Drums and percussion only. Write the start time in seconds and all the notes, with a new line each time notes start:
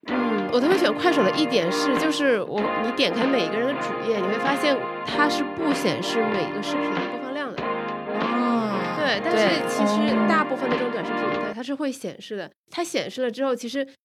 0.08 closed hi-hat
0.38 closed hi-hat
0.71 snare, closed hi-hat
1.34 closed hi-hat
1.95 snare, closed hi-hat
2.58 closed hi-hat
2.88 closed hi-hat
3.21 snare, closed hi-hat
3.84 closed hi-hat
4.15 closed hi-hat
4.45 snare, closed hi-hat
5.08 kick, closed hi-hat
5.38 closed hi-hat
5.71 snare, closed hi-hat
6.32 kick, closed hi-hat
6.95 snare, closed hi-hat
7.58 kick, closed hi-hat
7.88 closed hi-hat
8.21 snare, closed hi-hat
8.84 closed hi-hat
9.14 kick
9.45 snare, closed hi-hat
10.08 kick, closed hi-hat
10.38 closed hi-hat
10.71 snare, closed hi-hat
11.32 kick, closed hi-hat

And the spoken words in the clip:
嗯，我特别喜欢快手的一点是，就是我你点开每一个人的主页，你会发现它是不显示每一个视频的播放量的。嗯，对，但是其实大部分的这种短视频平台它是会显示的，它显示了之后，其实。